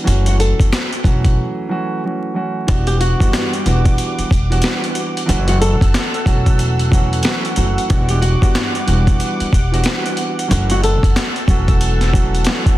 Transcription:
0.03 F#1 E3 F#3 A3 C#4 F#4
0.07 closed hi-hat
0.26 F#4, closed hi-hat
0.40 A4, closed hi-hat
0.60 F#1, kick, closed hi-hat
0.73 finger snap, snare, closed hi-hat
0.93 closed hi-hat
1.04 E1 E3 F#3 A3 C#4 F#4, kick, closed hi-hat
1.25 kick, closed hi-hat
1.69 E3 F#3 A3 C#4 F#4
2.04 E3 F#3 A3 C#4 F#4
2.34 E3 F#3 A3 C#4 F#4
2.67 E1 E3 G3 B3 D4 F#4 F#5 D6, kick, closed hi-hat
2.87 G4, closed hi-hat
3.00 F#4, closed hi-hat
3.19 G1 E3 G3 B3 D4 F#4, kick, closed hi-hat
3.33 finger snap, snare, closed hi-hat
3.53 closed hi-hat
3.65 E1 E3 G3 B3 D4 F#4, closed hi-hat
3.85 kick, closed hi-hat
3.98 closed hi-hat
4.18 muted upright bass stroke, closed hi-hat
4.31 E1, kick, closed hi-hat
4.50 E3 G3 B3 D4 F#4, closed hi-hat
4.62 finger snap, snare, closed hi-hat
4.84 closed hi-hat
4.95 closed hi-hat
5.17 closed hi-hat
5.25 F#1 E3 F#3 A3 C#4 F#4, closed hi-hat
5.30 A4 E6
5.48 F#4, closed hi-hat
5.61 A4, closed hi-hat
5.81 F#1, kick, closed hi-hat
5.94 finger snap, snare, closed hi-hat
6.14 closed hi-hat
6.25 E1 E3 F#3 A3 C#4 F#4, kick, closed hi-hat
6.46 kick, closed hi-hat
6.59 closed hi-hat
6.79 closed hi-hat
6.90 E3 F#3 A3 C#4 F#4, kick, closed hi-hat
7.13 closed hi-hat
7.23 E3 F#3 A3, finger snap, snare, closed hi-hat
7.27 C#4 F#4
7.45 closed hi-hat
7.56 F#1 E3 F#3 A3 C#4 F#4, closed hi-hat
7.78 closed hi-hat
7.88 E1 E3 G3 B3 D4 F#4 D6, kick, closed hi-hat
8.09 G4, closed hi-hat
8.22 F#4, closed hi-hat
8.41 G1 E3 G3 B3 D4 F#4, kick, closed hi-hat
8.55 finger snap, snare, closed hi-hat
8.75 closed hi-hat
8.87 E1 E3 G3 B3 D4 F#4, closed hi-hat
9.07 kick, closed hi-hat
9.20 closed hi-hat
9.40 muted upright bass stroke, closed hi-hat
9.53 E1, kick, closed hi-hat
9.71 E3 G3 B3 D4 F#4, closed hi-hat
9.84 finger snap, snare, closed hi-hat
10.06 closed hi-hat
10.17 closed hi-hat
10.39 closed hi-hat
10.47 F#1 E3 F#3 A3 C#4 F#4, closed hi-hat
10.51 A4 E6
10.70 F#4, closed hi-hat
10.84 A4, closed hi-hat
11.03 F#1, kick, closed hi-hat
11.16 finger snap, snare, closed hi-hat
11.36 closed hi-hat
11.47 E1 E3 F#3 A3 C#4 F#4, kick, closed hi-hat
11.68 kick, closed hi-hat
11.81 closed hi-hat
12.01 snare, closed hi-hat
12.12 E3 F#3 A3 C#4 F#4, kick, closed hi-hat
12.35 closed hi-hat
12.45 E3 F#3 A3, finger snap, snare, closed hi-hat
12.49 C#4 F#4
12.66 kick, closed hi-hat

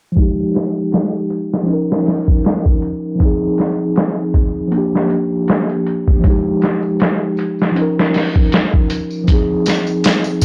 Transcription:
0.12 F3 G#3
0.17 D#4, kick, closed hi-hat
0.22 G4
0.55 snare, closed hi-hat
0.92 snare, closed hi-hat
1.30 closed hi-hat
1.54 snare
1.63 F3 C#4
1.68 D#4, closed hi-hat
1.73 A#4
1.92 snare
2.06 snare, open hi-hat
2.28 kick
2.45 snare, closed hi-hat
2.66 kick
2.82 closed hi-hat
3.16 F3 C4
3.20 D#4, kick, closed hi-hat
3.25 G#4
3.58 snare, closed hi-hat
3.96 snare, closed hi-hat
4.34 kick, closed hi-hat
4.68 F3 A#3
4.72 D4, closed hi-hat
4.78 G4
4.95 snare
5.10 closed hi-hat
5.48 snare, closed hi-hat
5.69 closed hi-hat
5.87 closed hi-hat
6.08 kick
6.20 F3 G#3
6.24 D#4, kick, closed hi-hat, tambourine
6.30 G4
6.61 snare, closed hi-hat, tambourine
6.82 tambourine
6.99 snare, closed hi-hat, tambourine
7.37 closed hi-hat, tambourine
7.59 snare, tambourine
7.71 F3 C#4
7.76 D#4, closed hi-hat, tambourine
7.82 A#4
7.99 snare
8.14 snare, open hi-hat, tambourine
8.35 kick, tambourine
8.52 snare, closed hi-hat, tambourine
8.74 kick
8.90 closed hi-hat, tambourine
9.10 tambourine
9.24 F3 C4, tambourine
9.28 D#4, kick, closed hi-hat
9.33 G#4
9.66 snare, closed hi-hat, tambourine
9.87 tambourine
10.04 snare, closed hi-hat, tambourine
10.24 tambourine

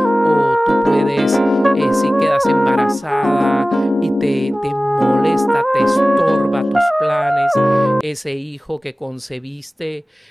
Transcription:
Already playing: G#3 C4 D#4 F4 C5
0.05 A#4
0.68 G#3 C4 D#4 F4 C5
0.85 G#3 C4 D#4 F4 G#4
1.17 G#3 C4 D#4 F4 A#4
1.33 G#3 C4 C#4 F4 A#4
1.65 C#5
1.81 C5
2.13 C#5
2.44 G#3 C4 C#4 F4 A#4 C5
2.77 G#4
3.10 G#4
3.23 G#3 C4 C#4 F4 G#4
3.40 G#3 C4 C#4 F4 A#4
3.72 G#3 C4 C#4 F4 A#4
4.54 G#4
5.00 G#3 C4 C#4 F4 A#4
5.48 A#4
5.65 C5
5.80 G#3 C4 C#4 F4 G#4
5.96 G#3 C4 C#4 F4 C5 C#5
6.27 G#3 C#4 F4 C5 C#5
6.75 F5
6.91 D#5
7.22 F5
7.53 C3 G#3 D#4 C#5
7.57 F#4 A#4
7.86 C5

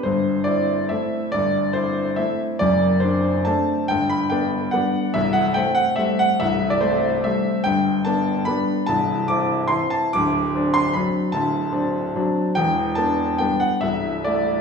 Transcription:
0.03 G1 G2 C5
0.44 C4 E4 D5
0.89 A3 C4 E4 E5
1.32 G1 G2 D5
1.73 C4 E4 C5
2.16 A3 C4 E4 E5
2.59 F#1 F#2 D5
3.00 C4 D4 C5
3.45 A3 C4 D4 A5
3.88 G1 G2 G5
4.10 B5
4.30 B3 D4 G5
4.71 G3 B3 D4 F#5
5.14 C1 C2 E5
5.33 F#5
5.54 A3 C4 G5
5.75 F#5
5.96 G3 A3 C4 E5
6.19 F#5
6.40 C1 C2 E5
6.70 D5
6.81 A3 C4 C5
7.24 G3 A3 C4 E5
7.64 G1 G2 G5
8.05 B3 D4 A5
8.45 G3 B3 D4 B5
8.86 C1 C2 A5
9.28 C4 E4 D6
9.68 E3 C4 E4 C6
9.90 A5
10.13 D1 D2 D6
10.55 C4 D4
10.74 C6
10.93 F#3 C4 D4 B5
11.32 D1 D2 A5
11.73 C4 D4
12.15 F#3 C4 D4
12.55 E1 E2 G5
12.95 B3 D4 A5
13.38 G3 B3 D4 G5
13.60 F#5
13.81 C1 C2 E5
14.24 A3 E4 D5

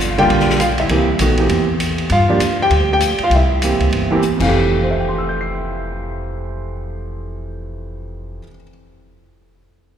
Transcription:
Already playing: G1 F4 F5
0.00 hi-hat pedal
0.18 D3 G3 A#3 F4 G4 G5, ride
0.30 A#1, ride
0.40 snare
0.50 snare
0.60 F4 F5, hi-hat pedal, ride
0.78 E4 E5, ride
0.89 C2 E3 A#3 C4 G4, ride
1.19 A#1 D#3 A3 B3 F#4, hi-hat pedal, ride
1.38 E3 A#3 C4 G4, ride
1.49 E2, ride
1.80 hi-hat pedal, ride
1.98 ride
2.10 G2 F4 F5, ride
2.29 F3 A#3 D4 G4
2.40 D2, hi-hat pedal, ride
2.62 G4 G5
2.70 D2, ride
2.93 G4 G5
3.00 hi-hat pedal, ride
3.18 muted upright bass stroke, ride
3.23 F4 F5
3.30 C2, ride
3.35 E4 E5
3.62 E3 A#3 C4 G4, hi-hat pedal, ride
3.79 C#2, ride
3.91 G1, ride
4.11 E3 A#3 C4 G4
4.22 hi-hat pedal
4.36 F1 F2, kick
4.40 E3 F5, crash
4.44 A3 G4
4.83 C5
4.91 E5
4.99 G5
5.08 C6
5.18 E6
5.29 G6
5.41 C7

